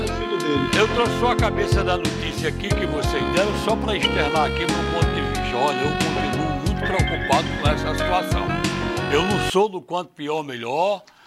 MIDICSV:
0, 0, Header, 1, 7, 480
1, 0, Start_track
1, 0, Tempo, 659341
1, 53, Time_signature, 4, 2, 24, 8
1, 6915, End_track
2, 0, Start_track
2, 0, Title_t, "Marimba"
2, 0, Program_c, 0, 12
2, 60, Note_on_c, 0, 77, 73
2, 1468, Note_off_c, 0, 77, 0
2, 1966, Note_on_c, 0, 75, 80
2, 2193, Note_off_c, 0, 75, 0
2, 2208, Note_on_c, 0, 77, 93
2, 2691, Note_off_c, 0, 77, 0
2, 2933, Note_on_c, 0, 82, 92
2, 3384, Note_off_c, 0, 82, 0
2, 3416, Note_on_c, 0, 80, 78
2, 3895, Note_off_c, 0, 80, 0
2, 3897, Note_on_c, 0, 78, 73
2, 5335, Note_off_c, 0, 78, 0
2, 5818, Note_on_c, 0, 75, 77
2, 6039, Note_off_c, 0, 75, 0
2, 6056, Note_on_c, 0, 77, 75
2, 6167, Note_off_c, 0, 77, 0
2, 6175, Note_on_c, 0, 77, 84
2, 6509, Note_off_c, 0, 77, 0
2, 6525, Note_on_c, 0, 78, 86
2, 6915, Note_off_c, 0, 78, 0
2, 6915, End_track
3, 0, Start_track
3, 0, Title_t, "Alto saxophone"
3, 0, Program_c, 1, 65
3, 64, Note_on_c, 1, 65, 101
3, 1470, Note_off_c, 1, 65, 0
3, 1975, Note_on_c, 1, 63, 100
3, 2212, Note_on_c, 1, 65, 116
3, 2223, Note_off_c, 1, 63, 0
3, 2693, Note_off_c, 1, 65, 0
3, 2945, Note_on_c, 1, 70, 120
3, 3420, Note_on_c, 1, 68, 110
3, 3431, Note_off_c, 1, 70, 0
3, 3895, Note_on_c, 1, 66, 104
3, 3906, Note_off_c, 1, 68, 0
3, 5334, Note_off_c, 1, 66, 0
3, 5824, Note_on_c, 1, 63, 97
3, 6058, Note_on_c, 1, 65, 88
3, 6069, Note_off_c, 1, 63, 0
3, 6176, Note_off_c, 1, 65, 0
3, 6180, Note_on_c, 1, 65, 95
3, 6539, Note_on_c, 1, 66, 118
3, 6550, Note_off_c, 1, 65, 0
3, 6915, Note_off_c, 1, 66, 0
3, 6915, End_track
4, 0, Start_track
4, 0, Title_t, "Grand piano"
4, 0, Program_c, 2, 0
4, 0, Control_c, 2, 64, 127
4, 0, Note_on_c, 2, 57, 81
4, 0, Note_on_c, 2, 60, 72
4, 0, Note_on_c, 2, 65, 92
4, 481, Note_off_c, 2, 57, 0
4, 484, Note_off_c, 2, 60, 0
4, 511, Note_off_c, 2, 65, 0
4, 648, Note_on_c, 2, 57, 93
4, 655, Note_on_c, 2, 60, 83
4, 656, Note_on_c, 2, 65, 103
4, 723, Note_off_c, 2, 57, 0
4, 727, Note_off_c, 2, 60, 0
4, 727, Note_off_c, 2, 65, 0
4, 774, Note_on_c, 2, 57, 85
4, 778, Note_on_c, 2, 60, 86
4, 782, Note_on_c, 2, 65, 101
4, 991, Note_off_c, 2, 57, 0
4, 993, Note_off_c, 2, 60, 0
4, 995, Note_off_c, 2, 65, 0
4, 1133, Note_on_c, 2, 57, 90
4, 1136, Note_on_c, 2, 60, 88
4, 1141, Note_on_c, 2, 65, 103
4, 1641, Note_off_c, 2, 57, 0
4, 1642, Note_off_c, 2, 60, 0
4, 1645, Note_off_c, 2, 65, 0
4, 1968, Note_on_c, 2, 56, 71
4, 1969, Note_on_c, 2, 53, 78
4, 1972, Note_on_c, 2, 59, 68
4, 1974, Note_on_c, 2, 61, 69
4, 1975, Note_on_c, 2, 68, 88
4, 1982, Control_c, 2, 64, 0
4, 2093, Control_c, 2, 64, 127
4, 2334, Note_off_c, 2, 53, 0
4, 2334, Note_off_c, 2, 56, 0
4, 2336, Note_off_c, 2, 59, 0
4, 2336, Note_off_c, 2, 61, 0
4, 2337, Note_off_c, 2, 68, 0
4, 2568, Note_on_c, 2, 53, 81
4, 2570, Note_on_c, 2, 56, 73
4, 2571, Note_on_c, 2, 59, 74
4, 2574, Note_on_c, 2, 61, 75
4, 2575, Note_on_c, 2, 68, 86
4, 2643, Note_off_c, 2, 53, 0
4, 2644, Note_off_c, 2, 56, 0
4, 2645, Note_off_c, 2, 59, 0
4, 2646, Note_off_c, 2, 61, 0
4, 2647, Note_off_c, 2, 68, 0
4, 2685, Note_on_c, 2, 53, 72
4, 2688, Note_on_c, 2, 56, 68
4, 2690, Note_on_c, 2, 59, 66
4, 2693, Note_on_c, 2, 61, 68
4, 2695, Note_on_c, 2, 68, 82
4, 3270, Note_off_c, 2, 53, 0
4, 3271, Note_off_c, 2, 56, 0
4, 3272, Note_off_c, 2, 59, 0
4, 3273, Note_off_c, 2, 61, 0
4, 3274, Note_off_c, 2, 68, 0
4, 3644, Note_on_c, 2, 56, 77
4, 3651, Note_on_c, 2, 61, 70
4, 3654, Note_on_c, 2, 66, 90
4, 3662, Control_c, 2, 64, 0
4, 3778, Control_c, 2, 64, 127
4, 4321, Note_off_c, 2, 56, 0
4, 4324, Note_off_c, 2, 61, 0
4, 4326, Note_off_c, 2, 66, 0
4, 4482, Note_on_c, 2, 56, 96
4, 4487, Note_on_c, 2, 61, 84
4, 4494, Note_on_c, 2, 66, 104
4, 4560, Note_off_c, 2, 56, 0
4, 4563, Note_off_c, 2, 61, 0
4, 4566, Note_off_c, 2, 66, 0
4, 4607, Note_on_c, 2, 56, 96
4, 4611, Note_on_c, 2, 61, 81
4, 4615, Note_on_c, 2, 66, 98
4, 4828, Note_off_c, 2, 56, 0
4, 4830, Note_off_c, 2, 61, 0
4, 4832, Note_off_c, 2, 66, 0
4, 4965, Note_on_c, 2, 56, 99
4, 4972, Note_on_c, 2, 61, 87
4, 4975, Note_on_c, 2, 65, 82
4, 5021, Note_on_c, 2, 66, 106
4, 5022, Note_off_c, 2, 65, 0
4, 5477, Note_off_c, 2, 56, 0
4, 5480, Note_off_c, 2, 61, 0
4, 5505, Note_off_c, 2, 66, 0
4, 5566, Note_on_c, 2, 53, 74
4, 5571, Note_on_c, 2, 58, 87
4, 5571, Note_on_c, 2, 61, 87
4, 5574, Note_on_c, 2, 63, 85
4, 5578, Note_on_c, 2, 70, 103
4, 5582, Control_c, 2, 64, 0
4, 5615, Note_on_c, 2, 54, 97
4, 5617, Note_off_c, 2, 53, 0
4, 5702, Control_c, 2, 64, 127
4, 6244, Note_off_c, 2, 58, 0
4, 6244, Note_off_c, 2, 61, 0
4, 6246, Note_off_c, 2, 63, 0
4, 6248, Note_off_c, 2, 70, 0
4, 6266, Note_off_c, 2, 54, 0
4, 6408, Note_on_c, 2, 54, 76
4, 6409, Note_on_c, 2, 58, 76
4, 6412, Note_on_c, 2, 61, 69
4, 6413, Note_on_c, 2, 63, 70
4, 6416, Note_on_c, 2, 70, 84
4, 6483, Note_off_c, 2, 54, 0
4, 6484, Note_off_c, 2, 58, 0
4, 6485, Note_off_c, 2, 61, 0
4, 6486, Note_off_c, 2, 63, 0
4, 6487, Note_off_c, 2, 70, 0
4, 6527, Note_on_c, 2, 54, 76
4, 6530, Note_on_c, 2, 58, 70
4, 6532, Note_on_c, 2, 61, 70
4, 6534, Note_on_c, 2, 63, 69
4, 6536, Note_on_c, 2, 70, 86
4, 6915, Note_off_c, 2, 54, 0
4, 6915, Note_off_c, 2, 58, 0
4, 6915, Note_off_c, 2, 61, 0
4, 6915, Note_off_c, 2, 63, 0
4, 6915, Note_off_c, 2, 70, 0
4, 6915, End_track
5, 0, Start_track
5, 0, Title_t, "Analog synth pad"
5, 0, Program_c, 3, 89
5, 0, Note_on_c, 3, 57, 83
5, 0, Note_on_c, 3, 60, 74
5, 0, Note_on_c, 3, 65, 93
5, 1944, Note_off_c, 3, 60, 0
5, 1952, Note_off_c, 3, 57, 0
5, 1971, Note_on_c, 3, 49, 81
5, 1972, Note_on_c, 3, 63, 79
5, 1973, Note_on_c, 3, 56, 78
5, 1974, Note_on_c, 3, 59, 78
5, 3626, Note_off_c, 3, 65, 0
5, 3635, Note_off_c, 3, 49, 0
5, 3636, Note_off_c, 3, 63, 0
5, 3637, Note_off_c, 3, 59, 0
5, 3653, Note_on_c, 3, 61, 85
5, 3657, Note_on_c, 3, 54, 74
5, 5544, Note_off_c, 3, 56, 0
5, 5556, Note_off_c, 3, 54, 0
5, 5572, Note_on_c, 3, 51, 81
5, 5572, Note_on_c, 3, 54, 75
5, 6915, Note_off_c, 3, 51, 0
5, 6915, Note_off_c, 3, 54, 0
5, 6915, Note_off_c, 3, 61, 0
5, 6915, End_track
6, 0, Start_track
6, 0, Title_t, "FM bass"
6, 0, Program_c, 4, 39
6, 0, Note_on_c, 4, 29, 109
6, 158, Note_off_c, 4, 29, 0
6, 409, Note_on_c, 4, 29, 102
6, 497, Note_off_c, 4, 29, 0
6, 530, Note_on_c, 4, 29, 110
6, 704, Note_off_c, 4, 29, 0
6, 772, Note_on_c, 4, 29, 104
6, 945, Note_off_c, 4, 29, 0
6, 1011, Note_on_c, 4, 29, 100
6, 1185, Note_off_c, 4, 29, 0
6, 1252, Note_on_c, 4, 29, 114
6, 1425, Note_off_c, 4, 29, 0
6, 1489, Note_on_c, 4, 29, 108
6, 1663, Note_off_c, 4, 29, 0
6, 1728, Note_on_c, 4, 29, 102
6, 1903, Note_off_c, 4, 29, 0
6, 1974, Note_on_c, 4, 37, 108
6, 2147, Note_off_c, 4, 37, 0
6, 2331, Note_on_c, 4, 37, 100
6, 2419, Note_off_c, 4, 37, 0
6, 2451, Note_on_c, 4, 37, 103
6, 2625, Note_off_c, 4, 37, 0
6, 2690, Note_on_c, 4, 37, 99
6, 2864, Note_off_c, 4, 37, 0
6, 2930, Note_on_c, 4, 37, 98
6, 3104, Note_off_c, 4, 37, 0
6, 3170, Note_on_c, 4, 37, 110
6, 3344, Note_off_c, 4, 37, 0
6, 3410, Note_on_c, 4, 37, 101
6, 3584, Note_off_c, 4, 37, 0
6, 3652, Note_on_c, 4, 30, 110
6, 3998, Note_off_c, 4, 30, 0
6, 4253, Note_on_c, 4, 30, 95
6, 4339, Note_off_c, 4, 30, 0
6, 4371, Note_on_c, 4, 30, 107
6, 4545, Note_off_c, 4, 30, 0
6, 4604, Note_on_c, 4, 30, 102
6, 4780, Note_off_c, 4, 30, 0
6, 4852, Note_on_c, 4, 30, 102
6, 5025, Note_off_c, 4, 30, 0
6, 5090, Note_on_c, 4, 30, 107
6, 5264, Note_off_c, 4, 30, 0
6, 5330, Note_on_c, 4, 30, 114
6, 5504, Note_off_c, 4, 30, 0
6, 5571, Note_on_c, 4, 30, 110
6, 5918, Note_off_c, 4, 30, 0
6, 6171, Note_on_c, 4, 30, 96
6, 6259, Note_off_c, 4, 30, 0
6, 6290, Note_on_c, 4, 30, 110
6, 6464, Note_off_c, 4, 30, 0
6, 6531, Note_on_c, 4, 30, 111
6, 6705, Note_off_c, 4, 30, 0
6, 6772, Note_on_c, 4, 30, 106
6, 6915, Note_off_c, 4, 30, 0
6, 6915, End_track
7, 0, Start_track
7, 0, Title_t, "Drums"
7, 52, Note_on_c, 9, 42, 99
7, 125, Note_off_c, 9, 42, 0
7, 292, Note_on_c, 9, 42, 80
7, 365, Note_off_c, 9, 42, 0
7, 530, Note_on_c, 9, 54, 76
7, 532, Note_on_c, 9, 38, 115
7, 532, Note_on_c, 9, 42, 101
7, 603, Note_off_c, 9, 54, 0
7, 604, Note_off_c, 9, 38, 0
7, 604, Note_off_c, 9, 42, 0
7, 768, Note_on_c, 9, 42, 79
7, 841, Note_off_c, 9, 42, 0
7, 1011, Note_on_c, 9, 36, 77
7, 1011, Note_on_c, 9, 42, 88
7, 1084, Note_off_c, 9, 36, 0
7, 1084, Note_off_c, 9, 42, 0
7, 1252, Note_on_c, 9, 36, 105
7, 1253, Note_on_c, 9, 42, 84
7, 1325, Note_off_c, 9, 36, 0
7, 1326, Note_off_c, 9, 42, 0
7, 1492, Note_on_c, 9, 38, 101
7, 1492, Note_on_c, 9, 42, 91
7, 1493, Note_on_c, 9, 54, 62
7, 1565, Note_off_c, 9, 38, 0
7, 1565, Note_off_c, 9, 42, 0
7, 1566, Note_off_c, 9, 54, 0
7, 1731, Note_on_c, 9, 46, 78
7, 1804, Note_off_c, 9, 46, 0
7, 1969, Note_on_c, 9, 42, 92
7, 1972, Note_on_c, 9, 36, 117
7, 2042, Note_off_c, 9, 42, 0
7, 2045, Note_off_c, 9, 36, 0
7, 2211, Note_on_c, 9, 42, 83
7, 2213, Note_on_c, 9, 36, 90
7, 2283, Note_off_c, 9, 42, 0
7, 2286, Note_off_c, 9, 36, 0
7, 2452, Note_on_c, 9, 54, 74
7, 2453, Note_on_c, 9, 38, 115
7, 2453, Note_on_c, 9, 42, 96
7, 2524, Note_off_c, 9, 54, 0
7, 2526, Note_off_c, 9, 38, 0
7, 2526, Note_off_c, 9, 42, 0
7, 2689, Note_on_c, 9, 42, 77
7, 2762, Note_off_c, 9, 42, 0
7, 2932, Note_on_c, 9, 42, 90
7, 3005, Note_off_c, 9, 42, 0
7, 3173, Note_on_c, 9, 42, 85
7, 3246, Note_off_c, 9, 42, 0
7, 3412, Note_on_c, 9, 38, 107
7, 3412, Note_on_c, 9, 42, 87
7, 3413, Note_on_c, 9, 54, 67
7, 3485, Note_off_c, 9, 38, 0
7, 3485, Note_off_c, 9, 42, 0
7, 3486, Note_off_c, 9, 54, 0
7, 3653, Note_on_c, 9, 36, 108
7, 3655, Note_on_c, 9, 42, 74
7, 3726, Note_off_c, 9, 36, 0
7, 3728, Note_off_c, 9, 42, 0
7, 3894, Note_on_c, 9, 42, 95
7, 3967, Note_off_c, 9, 42, 0
7, 4133, Note_on_c, 9, 42, 82
7, 4206, Note_off_c, 9, 42, 0
7, 4371, Note_on_c, 9, 54, 79
7, 4372, Note_on_c, 9, 38, 118
7, 4373, Note_on_c, 9, 42, 102
7, 4444, Note_off_c, 9, 54, 0
7, 4445, Note_off_c, 9, 38, 0
7, 4445, Note_off_c, 9, 42, 0
7, 4610, Note_on_c, 9, 42, 79
7, 4683, Note_off_c, 9, 42, 0
7, 4850, Note_on_c, 9, 36, 84
7, 4852, Note_on_c, 9, 42, 90
7, 4923, Note_off_c, 9, 36, 0
7, 4925, Note_off_c, 9, 42, 0
7, 5091, Note_on_c, 9, 36, 108
7, 5091, Note_on_c, 9, 42, 86
7, 5164, Note_off_c, 9, 36, 0
7, 5164, Note_off_c, 9, 42, 0
7, 5332, Note_on_c, 9, 42, 87
7, 5333, Note_on_c, 9, 38, 102
7, 5333, Note_on_c, 9, 54, 64
7, 5405, Note_off_c, 9, 38, 0
7, 5405, Note_off_c, 9, 42, 0
7, 5406, Note_off_c, 9, 54, 0
7, 5571, Note_on_c, 9, 36, 105
7, 5573, Note_on_c, 9, 42, 75
7, 5644, Note_off_c, 9, 36, 0
7, 5646, Note_off_c, 9, 42, 0
7, 5811, Note_on_c, 9, 42, 93
7, 5884, Note_off_c, 9, 42, 0
7, 6052, Note_on_c, 9, 42, 84
7, 6053, Note_on_c, 9, 36, 92
7, 6125, Note_off_c, 9, 42, 0
7, 6126, Note_off_c, 9, 36, 0
7, 6291, Note_on_c, 9, 54, 77
7, 6293, Note_on_c, 9, 38, 111
7, 6293, Note_on_c, 9, 42, 102
7, 6364, Note_off_c, 9, 54, 0
7, 6365, Note_off_c, 9, 38, 0
7, 6366, Note_off_c, 9, 42, 0
7, 6530, Note_on_c, 9, 42, 79
7, 6603, Note_off_c, 9, 42, 0
7, 6774, Note_on_c, 9, 42, 90
7, 6847, Note_off_c, 9, 42, 0
7, 6915, End_track
0, 0, End_of_file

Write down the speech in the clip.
e do filho dele. Eu trouxe só a cabeça da notícia aqui que vocês deram, só para externar aqui o meu ponto de vista. Olha, eu continuo muito preocupado com essa situação. Eu não sou do quanto pior melhor.